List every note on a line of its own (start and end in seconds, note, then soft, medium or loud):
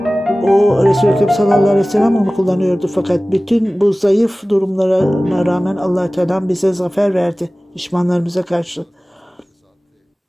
0.00 0.24 G3 soft
0.00 0.24 A#3 soft
0.00 0.24 G4 soft
0.05 0.27 D#5 medium
0.26 0.65 G3 soft
0.26 0.65 A#3 soft
0.26 0.65 G4 soft
0.26 0.48 F5 medium
0.47 0.87 G5 medium
0.70 1.08 C2 soft
0.86 0.97 A5 medium
0.97 1.08 F5 soft
1.06 1.49 D#3 soft
1.06 1.49 C4 soft
1.06 1.49 A4 soft
1.06 1.29 D#5 soft
1.28 1.52 F5 medium
1.51 1.97 D2 soft
1.51 1.95 D3 soft
1.51 1.95 C4 soft
1.51 1.95 A4 soft
1.51 1.98 F#5 medium
1.97 2.32 G3 soft
1.97 2.36 A#3 soft
1.97 2.37 G4 soft
1.97 4.73 G5 soft
2.47 2.81 D3 soft
2.96 3.30 G2 soft
5.00 8.63 G1 soft
5.00 8.63 D2 soft
5.00 8.64 G3 soft
5.00 8.64 A#3 soft
5.00 8.64 D4 soft
5.00 8.65 G4 soft